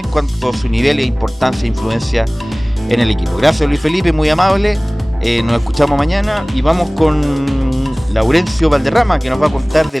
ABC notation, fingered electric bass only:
X:1
M:4/4
L:1/16
Q:"Swing 16ths" 1/4=121
K:Am
V:1 name="Fingered electric bass" clef=bass
A,,, z A,,, A,, z A,,, A,,3 z2 G,,3 z D,, | z2 A,,, A,, z A,,, A,,3 z A,,, A,,,3 D,, z | D,, z D,, A,,, z D,, A,,,3 z2 C,,3 z G,,, | z2 G,,, G,, z G,,, G,,3 z4 G,,,3 |
A,,, z A,,, A,, z A,,, A,,3 z2 G,,3 z D,, |]